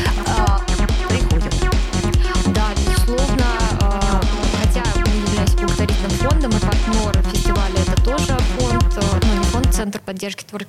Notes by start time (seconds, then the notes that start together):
Already playing: F4
0.06 F#3, kick, snare, closed hi-hat
0.16 G#3, closed hi-hat
0.26 F#1, open hi-hat
0.37 F#1 F#4, closed hi-hat
0.47 F#3, kick, closed hi-hat
0.58 closed hi-hat
0.68 F#1 F#3, open hi-hat
0.78 F#1 G#3, closed hi-hat
0.89 kick, snare, closed hi-hat
0.99 F#4, closed hi-hat
1.10 F#2 F#3, open hi-hat
1.20 F#1, closed hi-hat
1.31 F#3, kick, closed hi-hat
1.41 G#3, closed hi-hat
1.51 F#1, open hi-hat
1.62 F#1 F#4, closed hi-hat
1.72 F#3, kick, snare, closed hi-hat
1.83 closed hi-hat
1.93 F#1 F#3, open hi-hat
2.04 F#1 G#3, closed hi-hat
2.14 kick, closed hi-hat
2.24 F#4, closed hi-hat
2.35 F#1 F#3, open hi-hat
2.45 F#2, closed hi-hat
2.56 F#3, kick, snare, closed hi-hat
2.66 G#3, closed hi-hat
2.76 C#2, open hi-hat
2.87 F#1 F#4, closed hi-hat
2.97 F#3, kick, closed hi-hat
3.08 closed hi-hat
3.18 F#1 F#3, open hi-hat
3.28 F#1 G#3, closed hi-hat
3.39 kick, snare, closed hi-hat
3.49 F#4, closed hi-hat
3.60 F#1 F#3, open hi-hat
3.70 F#1, closed hi-hat
3.81 F#3, kick, closed hi-hat
3.91 G#3, closed hi-hat
4.01 F#1 G#3, open hi-hat
4.12 F#1 F#3, closed hi-hat
4.22 G#3, kick, snare, closed hi-hat
4.33 snare, closed hi-hat
4.43 F#1 F#3, snare, open hi-hat
4.53 F#2 G#3, snare, closed hi-hat
4.64 F3 F4, kick, closed hi-hat
4.74 F#3, closed hi-hat
4.85 F1, open hi-hat
4.95 F1 F4, closed hi-hat
5.06 F3, kick, snare, closed hi-hat
5.16 closed hi-hat
5.26 F1 F3, open hi-hat
5.37 F1 F#3, closed hi-hat
5.47 kick, closed hi-hat
5.58 F4, closed hi-hat
5.68 F1 F3, open hi-hat
5.78 F2, closed hi-hat
5.89 F3, kick, snare, closed hi-hat
5.99 F#3, closed hi-hat
6.10 C2, open hi-hat
6.20 F1 F4, closed hi-hat
6.31 F3, kick, closed hi-hat
6.41 closed hi-hat
6.51 F1 F3, open hi-hat
6.62 F1 F#3, closed hi-hat
6.72 kick, snare, closed hi-hat
6.83 F4, closed hi-hat
6.93 F1 F3, open hi-hat
7.04 F1, closed hi-hat
7.14 F3, kick, closed hi-hat
7.24 F#3, closed hi-hat
7.35 F1, open hi-hat
7.45 F1 F4, closed hi-hat
7.56 F3, kick, snare, closed hi-hat
7.66 closed hi-hat
7.76 F2 F3, open hi-hat
7.87 F1 F#3, closed hi-hat
7.97 kick, closed hi-hat
8.08 F4, closed hi-hat
8.18 F1 F3, open hi-hat
8.28 F1, closed hi-hat
8.39 F3, kick, snare, closed hi-hat
8.49 F#3, closed hi-hat
8.60 F1, open hi-hat
8.70 F1 F4, closed hi-hat
8.81 F3, kick, closed hi-hat
8.91 closed hi-hat
9.01 F1 F3, open hi-hat
9.12 F2 F#3, closed hi-hat
9.22 kick, snare, closed hi-hat
9.33 F4, closed hi-hat
9.43 C2 F3, open hi-hat
9.53 F1, closed hi-hat
9.64 F3, kick, closed hi-hat
9.74 F#3, closed hi-hat